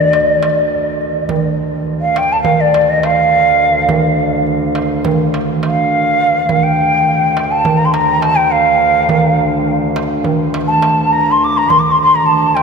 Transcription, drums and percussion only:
0.13 darbuka tek
0.43 darbuka tek
1.01 darbuka ka
1.29 darbuka dum
2.16 darbuka tek
2.44 darbuka dum
2.74 darbuka tek
3.03 darbuka tek
3.61 darbuka ka
3.89 darbuka dum
4.03 darbuka ka
4.19 darbuka ka
4.47 darbuka ka
4.75 darbuka tek
5.05 darbuka dum
5.34 darbuka tek
5.63 darbuka tek
6.49 darbuka dum
7.37 darbuka tek
7.65 darbuka dum
7.94 darbuka tek
8.22 darbuka tek
8.81 darbuka ka
9.09 darbuka dum
9.96 darbuka tek
10.24 darbuka dum
10.54 darbuka tek
10.82 darbuka tek
11.41 darbuka ka
11.70 darbuka dum
12.57 darbuka tek

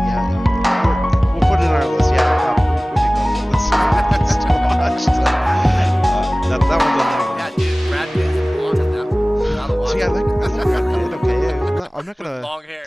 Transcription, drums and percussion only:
0.46 kick
0.65 clap
0.84 kick
1.13 kick
1.23 kick
1.42 kick, closed hi-hat
1.61 closed hi-hat
1.81 closed hi-hat
2.00 kick, closed hi-hat
2.19 clap, closed hi-hat
2.38 closed hi-hat
2.57 kick, closed hi-hat
2.77 closed hi-hat
2.96 closed hi-hat
3.15 open hi-hat
3.35 closed hi-hat
3.53 kick, closed hi-hat
3.73 clap, closed hi-hat
3.92 kick, closed hi-hat
4.11 kick, closed hi-hat
4.21 kick
4.31 kick, closed hi-hat
4.50 kick, closed hi-hat
4.69 closed hi-hat
4.89 closed hi-hat
5.07 kick, closed hi-hat
5.27 clap, closed hi-hat
5.46 closed hi-hat
5.65 kick, closed hi-hat
5.84 closed hi-hat
6.04 closed hi-hat
6.23 closed hi-hat
6.42 closed hi-hat
6.61 kick, closed hi-hat
6.81 clap, closed hi-hat
7.00 clap, closed hi-hat
7.09 closed hi-hat
7.19 closed hi-hat
7.38 closed hi-hat
7.45 closed hi-hat
7.51 closed hi-hat

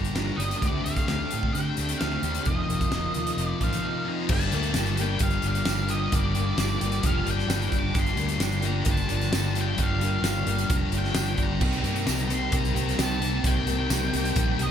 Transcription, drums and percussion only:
0.05 closed hi-hat
0.16 snare, closed hi-hat
0.40 closed hi-hat
0.51 closed hi-hat
0.62 kick, closed hi-hat
0.86 closed hi-hat
0.96 kick, closed hi-hat
1.08 snare, closed hi-hat
1.31 closed hi-hat
1.43 kick
1.55 closed hi-hat
1.77 closed hi-hat
1.89 closed hi-hat
2.01 snare, closed hi-hat
2.23 closed hi-hat
2.35 closed hi-hat
2.45 kick, closed hi-hat
2.70 closed hi-hat
2.81 kick, closed hi-hat
2.92 snare, closed hi-hat
3.14 closed hi-hat
3.27 closed hi-hat
3.38 closed hi-hat
3.61 kick, closed hi-hat
3.73 closed hi-hat
4.29 kick, crash
4.41 closed hi-hat
4.52 closed hi-hat
4.63 closed hi-hat
4.74 snare, closed hi-hat, tambourine
4.86 closed hi-hat
4.97 closed hi-hat
5.19 kick, closed hi-hat
5.30 closed hi-hat
5.42 closed hi-hat
5.55 closed hi-hat
5.65 snare, closed hi-hat, tambourine
5.88 closed hi-hat
6.12 kick, closed hi-hat
6.35 closed hi-hat
6.58 snare, closed hi-hat, tambourine
6.81 closed hi-hat
6.92 closed hi-hat
7.03 kick, closed hi-hat
7.27 closed hi-hat
7.39 snare
7.50 snare, closed hi-hat, tambourine
7.62 closed hi-hat
7.72 kick, closed hi-hat
7.95 kick, closed hi-hat
8.06 closed hi-hat
8.17 closed hi-hat
8.29 closed hi-hat
8.40 snare, closed hi-hat, tambourine
8.52 closed hi-hat
8.62 closed hi-hat
8.85 kick, closed hi-hat
8.97 closed hi-hat
9.09 closed hi-hat
9.21 snare, closed hi-hat
9.33 snare, closed hi-hat, tambourine
9.55 closed hi-hat
9.78 kick, closed hi-hat
10.01 closed hi-hat
10.24 snare, closed hi-hat, tambourine
10.47 closed hi-hat
10.58 closed hi-hat
10.70 kick, closed hi-hat
10.92 closed hi-hat
11.04 snare
11.15 snare, closed hi-hat, tambourine
11.26 closed hi-hat
11.37 kick, closed hi-hat
11.61 kick, crash
11.73 closed hi-hat
11.84 closed hi-hat
11.96 closed hi-hat
12.07 snare, closed hi-hat, tambourine
12.19 closed hi-hat
12.30 closed hi-hat
12.52 kick, closed hi-hat
12.65 closed hi-hat
12.76 closed hi-hat
12.89 snare, closed hi-hat
12.99 snare, closed hi-hat, tambourine
13.22 closed hi-hat
13.44 kick, closed hi-hat
13.67 closed hi-hat
13.90 snare, closed hi-hat, tambourine
14.14 closed hi-hat
14.25 closed hi-hat
14.36 kick, closed hi-hat
14.59 closed hi-hat

